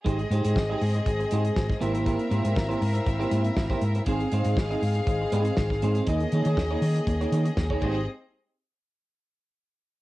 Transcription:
<<
  \new Staff \with { instrumentName = "String section" } { \time 4/4 \key aes \major \tempo 4 = 120 <c' aes' ees''>2.~ <c' aes' ees''>8 <c' bes' e''>8~ | <c' bes' e''>1 | <c' aes' f''>1 | <bes aes' ees''>2.~ <bes aes' ees''>8 <c' aes' ees''>8 |
r1 | }
  \new Staff \with { instrumentName = "Clean electric guitar" } { \time 4/4 \key aes \major <aes ees' g' c''>8 <aes ees' g' c''>16 <aes ees' g' c''>16 r16 <aes ees' g' ees''>8 r8. <aes ees' g' c''>8 r8 <bes e' g' c''>16 <bes e' g' c''>16 | <bes e' g' c''>8 <bes e' g' c''>16 <bes e' g' c''>16 r16 <bes e' g' c''>8 r8 <bes e' g' c''>16 <bes e' g' c''>16 r8 <bes e' g' c''>8 r16 | <c' ees' aes' c''>8 <c' ees' aes' c''>16 <c' ees' aes' c''>16 r16 <c' ees' aes' ees''>8 r8. <c' ees' aes' c''>8 r8 <c' ees' aes' c''>16 <c' ees' aes' c''>16 | <bes ees' aes' ees''>8 <bes ees' aes' des''>16 <bes ees' aes' des''>16 r16 <bes ees' aes' des''>8 r8 <bes ees' aes' des''>16 <bes ees' aes' des''>16 r8 <bes ees' aes' des''>16 <aes ees' g' c''>16 r16 |
r1 | }
  \new Staff \with { instrumentName = "French horn section" } { \time 4/4 \key aes \major << { <aes aes'>2.~ <aes aes'>8 <bes e'>8~ | <bes e'>1 | <aes aes'>1 | <ees aes'>2.~ <ees aes'>8 <aes g' c''>8 |
r1 | } \\ { c'1~ | c'1 | ees'1 | des'2.~ des'8 r8 |
r1 | } >> }
  \new Staff \with { instrumentName = "Fingered electric bass" } { \clef bass \time 4/4 \key aes \major aes,,8 aes,16 aes,16 aes,,8 aes,8 aes,,8 aes,8 aes,,8 aes,,8~ | aes,,8 aes,16 aes,16 aes,,8 aes,8 aes,,8 aes,8 aes,,8 aes,8 | aes,,8 aes,16 aes,16 aes,,8 aes,8 aes,,8 aes,8 aes,,8 aes,8 | ees,8 ees16 ees16 ees,8 ees8 ees,8 ees8 ees,8 aes,,8 |
r1 | }
  \new DrumStaff \with { instrumentName = "Drums" } \drummode { \time 4/4 <hh bd>16 hh16 hh16 hh16 <bd sn>8 hho16 hh16 <hh bd>16 hh16 hh16 hh16 <bd sn>16 <bd sn>16 hh16 hh16 | <hh bd>16 hh16 hh16 hh16 <bd sn>16 hh16 hho16 hh16 <hh bd>16 hh16 hh16 hh16 <bd sn>16 <hh bd sn>16 hh16 hh16 | <hh bd>16 hh16 hh16 hh16 <bd sn>16 hh16 hho16 hh16 <hh bd>8 hh16 hh16 <bd sn>16 <bd sn>16 hh16 hh16 | <hh bd>16 hh16 hh16 hh16 <bd sn>8 hho16 hh16 <hh bd>16 hh16 hh16 hh16 <bd sn>16 bd16 <cymc bd>8 |
r4 r4 r4 r4 | }
>>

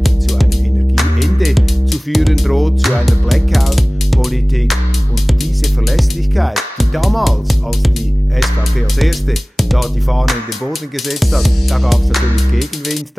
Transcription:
<<
  \new Staff \with { instrumentName = "808-style bass" } { \clef bass \time 4/4 \key c \minor \tempo 4 = 129 c,8. c,4~ c,16 ees,8~ ees,32 c,8~ c,32 c,8. | r8 ees,16 c,4~ c,16 c16 c,16 c,8 c,8 c,8 | g,,8. g,,4~ g,,16 b,,8~ b,,32 g,,8~ g,,32 g,,8.~ | g,,8. g,,8. d,16 r8. g,,8 g,,8 g,,8 |
g,,8. g,,4~ g,,16 bes,,8~ bes,,32 g,,8~ g,,32 g,,8. | r8 bes,,16 g,,4~ g,,16 r2 | c,8 c,4 c,4. r4 | }
  \new DrumStaff \with { instrumentName = "Drums" } \drummode { \time 4/4 <hh bd>8 hh16 bd16 hh4 <hc hh>8 hh8 hh16 bd16 hh8 | hh8 <hh bd>16 bd16 hh4 <hc hh>8 <hh bd>8 <hh bd>8 <hh hho bd>32 hh32 hh32 hh32 | <hh bd>8 hh16 bd16 hh4 <hc hh>8 hh8 hh16 bd16 hh8 | hh8 hh16 bd16 hh4 <hc hh>8 <hh bd>8 <hh bd>8 <hh bd>8 |
<hh bd>8 hh16 bd16 hh4 <hc hh>8 hh8 hh16 bd16 hh8 | hh8 <hh bd>16 bd16 hh4 <hc hh>8 hh8 hh8 <hh hho>32 hh32 hh32 hh32 | <cymc hh bd>8 <hh bd>8 hh8 <hh bd>8 <hc hh>8 hh8 hh16 hh16 hh32 hh32 hh16 | }
>>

